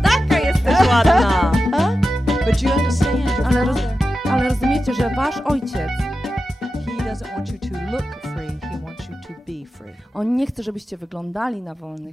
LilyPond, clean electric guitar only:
\new Staff \with { instrumentName = "Clean electric guitar" } { \time 4/4 \key g \major \tempo 4 = 121 a'16 r16 a'16 fis''16 r16 a''16 a'16 r16 a'16 r16 a'16 r16 a'16 r8. | b'16 r16 b'16 e''16 r16 b''16 b'16 r16 b'16 r16 b'16 r16 b'16 r8. | g'16 b'16 g'16 fis''16 r16 g''16 r16 b'16 g'16 fis''16 g'16 r8. g'16 fis''16 | g'16 b'16 g'16 fis''16 r16 fis''16 r16 b'16 g'16 r16 g'16 r8. g'16 fis''16 |
a'16 d''16 a'16 fis''16 r16 a''16 r16 d''16 r16 fis''16 a'16 r8. a'16 fis''16 | b'16 c''16 b'16 e''16 r16 b''16 r16 c''16 b'16 e''16 b'16 r8. b'16 r16 | }